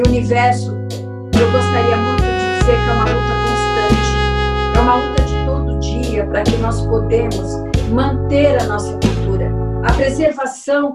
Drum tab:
HH |x-xx-xx-xx-x|x-xx-xx-xx-x|
SD |---o-----o--|---o--o--o-o|
BD |o----oo----o|o-----o----o|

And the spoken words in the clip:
o universo, eu gostaria muito de dizer que é uma luta constante. É uma luta de todo dia para que nós podemos manter a nossa cultura. A preservação